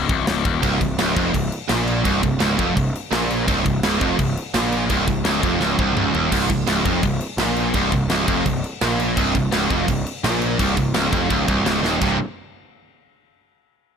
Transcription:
0.09 0.26 C1 medium
0.09 0.26 C2 loud
0.09 kick loud
0.09 crash medium
0.27 0.44 C#1 medium
0.27 0.44 C#2 loud
0.27 snare loud
0.27 crash medium
0.45 0.62 D#1 medium
0.45 0.62 D#2 loud
0.45 kick loud
0.45 crash medium
0.62 0.80 C1 loud
0.62 0.79 C2 loud
0.62 kick loud
0.62 crash medium
0.80 0.97 C1 medium
0.80 0.95 C2 medium
0.80 kick medium
0.80 crash medium
0.99 1.16 C#1 medium
0.99 1.15 C#2 loud
0.99 snare loud
0.99 crash medium
1.16 1.33 F1 medium
1.16 1.33 F2 medium
1.16 kick loud
1.16 crash medium
1.34 1.51 C1 medium
1.34 1.49 C2 medium
1.34 kick loud
1.34 crash medium
1.52 crash medium
1.69 2.03 A#1 medium
1.69 2.04 A#2 loud
1.69 snare loud
1.69 crash medium
1.87 crash medium
2.05 2.22 C1 loud
2.05 2.22 C2 loud
2.05 kick loud
2.05 crash medium
2.23 2.39 C1 medium
2.23 2.37 C2 medium
2.23 kick medium
2.23 crash medium
2.40 2.57 C#1 loud
2.40 2.58 C#2 loud
2.40 snare loud
2.40 crash medium
2.58 2.76 F1 medium
2.58 2.76 F2 loud
2.58 kick loud
2.58 crash medium
2.77 2.93 C1 medium
2.77 2.91 C2 medium
2.77 kick medium
2.77 crash medium
2.95 crash medium
3.12 3.45 A#1 loud
3.12 3.47 A#2 loud
3.12 snare loud
3.12 crash medium
3.30 crash medium
3.47 3.64 C1 loud
3.47 3.64 C2 loud
3.47 kick loud
3.47 crash medium
3.66 3.82 C1 medium
3.66 3.80 C2 medium
3.66 kick medium
3.66 crash medium
3.83 4.00 C#1 loud
3.83 4.01 C#2 loud
3.83 snare loud
3.83 crash medium
4.01 4.18 F1 loud
4.01 4.18 F2 loud
4.01 kick loud
4.01 crash medium
4.19 4.36 C1 medium
4.19 4.33 C2 medium
4.19 kick medium
4.19 crash medium
4.37 crash medium
4.54 4.88 A#1 loud
4.54 4.90 A#2 loud
4.54 snare loud
4.54 crash medium
4.72 crash medium
4.89 5.07 C1 loud
4.89 5.06 C2 loud
4.89 kick loud
4.89 crash medium
5.07 5.24 C1 medium
5.07 5.22 C2 medium
5.07 kick medium
5.07 crash medium
5.24 5.42 C#1 loud
5.24 5.41 C#2 loud
5.24 snare loud
5.24 crash medium
5.41 5.60 F1 medium
5.41 5.60 F2 medium
5.41 kick loud
5.41 crash medium
5.60 5.77 C#1 loud
5.60 5.78 C#2 loud
5.60 snare medium
5.78 5.95 C1 medium
5.78 5.96 C2 loud
5.78 kick loud
5.96 6.13 C#1 loud
5.96 6.14 C#2 loud
5.96 mid tom loud
6.13 6.30 D#1 medium
6.13 6.32 D#2 loud
6.13 floor tom medium
6.32 6.49 C1 loud
6.32 6.49 C2 loud
6.32 kick loud
6.32 crash loud
6.32 crash medium
6.49 6.66 C1 medium
6.49 6.64 C2 medium
6.49 kick medium
6.49 crash medium
6.67 6.84 C#1 loud
6.67 6.85 C#2 loud
6.67 snare loud
6.67 crash medium
6.85 7.02 F1 medium
6.85 7.03 F2 medium
6.85 kick loud
6.85 crash medium
7.03 7.20 C1 medium
7.03 7.19 C2 medium
7.03 kick medium
7.03 crash medium
7.21 crash medium
7.37 7.71 A#1 loud
7.37 7.75 A#2 loud
7.37 snare loud
7.37 crash medium
7.56 crash medium
7.74 7.91 C1 loud
7.74 7.92 C2 loud
7.74 kick loud
7.74 crash medium
7.92 8.09 C1 medium
7.92 8.07 C2 medium
7.92 kick medium
7.92 crash medium
8.10 8.27 C#1 loud
8.10 8.26 C#2 loud
8.10 snare loud
8.10 crash medium
8.27 8.44 F1 medium
8.27 8.45 F2 loud
8.27 kick loud
8.27 crash medium
8.46 8.63 C1 medium
8.46 8.60 C2 medium
8.46 kick medium
8.46 crash medium
8.64 crash medium
8.81 9.15 A#1 loud
8.81 9.17 A#2 loud
8.81 snare loud
8.81 crash medium
8.99 crash medium
9.17 9.34 C1 loud
9.17 9.34 C2 loud
9.17 kick loud
9.17 crash medium
9.35 9.51 C1 medium
9.35 9.49 C2 medium
9.35 kick medium
9.35 crash medium
9.52 9.69 C#1 medium
9.52 9.69 C#2 loud
9.52 snare loud
9.52 crash medium
9.70 9.87 F1 medium
9.70 9.87 F2 loud
9.70 kick loud
9.70 crash medium
9.88 10.05 C1 medium
9.88 10.02 C2 medium
9.88 kick loud
9.88 crash medium
10.06 crash medium
10.24 10.57 A#1 loud
10.24 10.59 A#2 loud
10.24 snare loud
10.24 crash loud
10.42 crash medium
10.59 10.76 C1 loud
10.59 10.75 C2 loud
10.59 kick loud
10.59 crash medium
10.76 10.93 C1 medium
10.76 10.91 C2 medium
10.76 kick loud
10.76 crash medium
10.94 11.11 C#1 loud
10.94 11.10 C#2 loud
10.94 snare loud
10.94 crash medium
11.11 11.29 F1 loud
11.11 11.29 F2 medium
11.11 kick loud
11.11 crash medium
11.29 11.47 C#1 medium
11.29 11.47 C#2 loud
11.29 kick loud
11.29 crash medium
11.47 11.64 C1 medium
11.47 11.64 C2 loud
11.47 kick loud
11.47 crash medium
11.64 11.82 C#1 loud
11.64 11.82 C#2 loud
11.64 snare loud
11.64 crash medium
11.82 12.00 D#1 medium
11.82 12.00 D#2 loud
11.82 snare medium
12.01 12.18 C1 loud
12.01 12.15 C2 medium
12.01 12.16 G2 medium
12.01 12.16 C3 loud
12.01 kick loud
12.01 crash loud

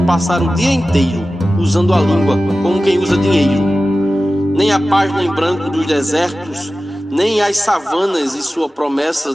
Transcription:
0.00 0.34 F2 medium
0.00 0.38 F2 medium
0.38 0.86 E2 medium
0.38 0.81 E2 medium
0.88 1.38 F2 medium
0.88 1.32 F2 medium
1.40 2.45 G2 medium
1.40 2.93 G2 medium
1.93 2.20 G3 medium
1.93 2.20 B3 medium
1.93 2.21 D4 medium
1.93 2.20 G4 medium
2.21 2.49 D4 soft
2.21 2.49 G4 medium
2.49 2.78 G3 medium
2.49 2.78 B3 medium
2.49 2.78 D4 medium
2.49 2.78 G4 medium
2.79 3.08 D4 soft
2.79 3.08 G4 medium
3.08 7.25 G1 medium
3.08 7.27 G2 medium
3.08 7.28 D3 medium
3.08 7.28 G3 medium
3.08 7.28 B3 medium
3.08 7.29 D4 medium
3.08 7.29 G4 medium

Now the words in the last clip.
passar o dia inteiro usando a língua como quem usa dinheiro. Nem a página em branco dos desertos nem as savanas e sua promessa